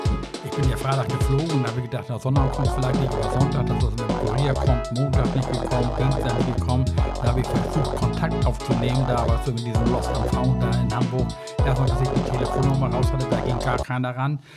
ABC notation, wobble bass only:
X:1
M:4/4
L:1/16
Q:"Swing 16ths" 1/4=104
K:F#dor
V:1 name="Wobble bass" clef=bass
z16 | F,,,3 F,,,4 z4 z F,,,3 C,, | z3 E,,,4 G,,,4 E,,,2 z3 | F,,,3 F,,,4 z4 z F,,,3 C,, |
z3 B,,,4 z8 z | F,,,3 F,,,4 z4 z F,,,3 C,, |]